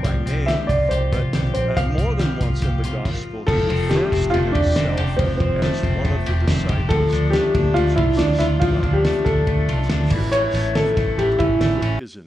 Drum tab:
CC |--------|------x-|x-------|--------|
RD |--------|--------|-xxxxxxx|xxxxxxxx|
HH |xxxxxxxx|xxxxxx--|--------|--------|
SD |--o---o-|--o-----|--oo--o-|--o---o-|
BD |o--o-o--|oo-oo-o-|o--o-o--|oo-oo--o|

CC |--------|--------|--------|
RD |xxxxxxxx|xxxxxxxx|xxxxxxxx|
HH |--------|-------o|p-------|
SD |--o---o-|--oo--o-|--oo--o-|
BD |o--o-o--|oo-oo--o|---o-o--|